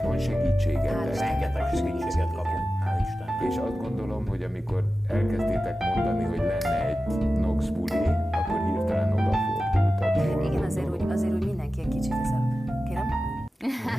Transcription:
X:1
M:4/4
L:1/8
Q:"Swing" 1/4=142
K:F
V:1 name="Grand piano"
e d2 e2 g2 [ef]- | [ef] a2 a2 g2 a- | a2 z6 | z e f g f A d f |
e3 z2 e f _a | [_a=a] c e g a g f e | _e G z6 | [K:Bb] z a3 f a b z |]
V:2 name="Grand piano"
[G,B,D] z3 [G,B,^C] z3 | [F,CE] z6 z | [B,C^F]3 z4 z | [A,B,F] z3 [A,B,F] z3 |
z [A,B,DE]4 [A,B,DE] z2 | [G,A,E]3 [G,A,E] z4 | [_E,B,D]3 z [G,A,_E] z3 | [K:Bb] [D,A,C]8 |]
V:3 name="Upright bass" clef=bass
E,,,2 G,,,2 A,,,2 ^C,,2 | D,,2 E,,2 G,,2 A,,2 | D,, z C,,2 B,,,2 _A,,,2 | G,,,2 A,,,2 B,,,2 A,,,2 |
C,,2 _D,,2 =D,,2 E,,2 | F,,2 G,,2 A,,2 G,,2 | C,,2 E,,2 F,,2 C,,2 | [K:Bb] B,,,2 _C,, z =C,,2 (3D,, B,,, A,,, |]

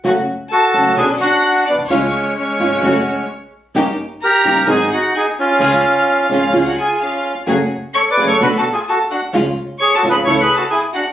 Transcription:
X:1
M:4/4
L:1/16
Q:1/4=129
K:F#m
V:1 name="Violin section"
z4 a4 g2 f4 d2 | c4 c8 z4 | z4 ^a4 g2 f2 g2 ^e2- | ^e6 e3 f g2 e3 z |
z4 (3c'2 d'2 c'2 (3b2 a2 g2 a2 f2 | z4 (3c'2 a2 b2 (3c'2 b2 a2 g2 f2 |]
V:2 name="Bandoneon"
z4 [FA]4 [DG]2 [DF]4 [B,D]2 | [G,C]4 [G,C]8 z4 | z4 [=G^A]4 [^D^G]2 [DF]2 [DG]2 [C^E]2- | [C^E]6 [CE]3 [DF] [EG]2 [CE]3 z |
z4 (3[Ac]2 [Bd]2 [Ac]2 (3[FB]2 [FA]2 [^EG]2 [FA]2 [DF]2 | z4 (3[Gc]2 [FA]2 [GB]2 (3[Ac]2 [GB]2 [FA]2 [EG]2 [DF]2 |]
V:3 name="String section"
[A,CF]2 z4 [A,CF]2 [B,CD]2 z6 | [G,C^E]2 z4 [G,CE]2 [A,CF]2 z6 | [C^D=G]2 z4 [CDG]2 [^B,F^G]2 z6 | [C^EG]2 z4 [CEG]2 [CEG]2 z6 |
[A,FG]2 z4 [A,FG]2 [B,DA]2 z6 | [G,C^E]2 z4 [G,CE]2 [A,C=E]2 z6 |]
V:4 name="Nylon-string guitar"
[C,F,A,CF]2 z4 [C,F,A,CF]2 [B,,D,B,CF]2 z6 | [C,^E,G,C^E]2 z4 [C,E,G,CE]2 [C,F,A,CF]2 z6 | [C,=G,^A,^D=G]2 z4 [C,G,A,DG]2 [^D,F,^B,D^G]2 z6 | [C,^E,G,C^E]2 z4 [C,E,G,CE]2 [C,E,G,CE]2 z6 |
[C,F,A,CG]2 z4 [C,F,A,CG]2 [B,,D,A,B,F]2 z6 | [C,^E,G,C^E]2 z4 [C,E,G,CE]2 [C,=E,A,C=E]2 z6 |]
V:5 name="Upright bass" clef=bass
F,,,3/2 z4 z/2 C,,3/2 z/2 B,,,3/2 z4 z ^A,,,/2 B,,,/2 ^B,,,/2 | C,,3/2 z4 z/2 G,,,3/2 z/2 F,,,3/2 z6 z/2 | =G,,,3/2 z4 z/2 G,,,3/2 z/2 ^G,,,3/2 z6 z/2 | C,,3/2 z4 z/2 G,,,3/2 z/2 C,,3/2 z6 z/2 |
F,,,3/2 z4 z/2 C,,3/2 z/2 B,,,3/2 z6 z/2 | C,,3/2 z4 z/2 G,,,3/2 z/2 C,,3/2 z6 z/2 |]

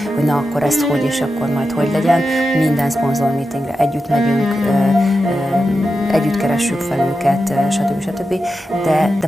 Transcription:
X:1
M:4/4
L:1/8
Q:1/4=104
K:Ablyd
V:1 name="Ukulele"
[EABe] [EAe] [EABe] [EAe] [EABe] [EAe] [EABe] [FBef]- | [FBef] [FBf] [FBef] [FBf] [FBef] [FBf] [FBef]2 | [FBef] [FBf] [FBef] [FBf] [FBef] [FBf] [FBef]2 | [FBef] [FBf] [FBef] [FBf] [FBef] [FBf] [FBef]2 |]
V:2 name="Cello" clef=bass
B,2 D C B,2 A, C- | C B, B,2 z2 B, A, | G,2 F, G, A,2 B, F,- | F, G, G,2 z2 F, G, |]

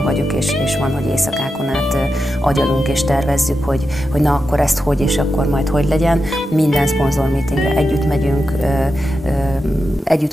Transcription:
X:1
M:6/8
L:1/8
Q:3/8=48
K:G
V:1 name="Clean electric guitar"
d e2 e d2 | c3 z3 | z3 B A2 | G4 z2 |]
V:2 name="Tine electric piano"
[G,DEAB]6 | [D,CDEAc]6 | [G,DEAB]6 | [_E,C_EG^cd]6 |]
V:3 name="Analog synth bass" clef=bass
G,,,3 B,,, B,,,2 | C,,4 B,,, F,,, | G,,,3 B,,, B,,,2 | C,,4 B,,, F,,, |]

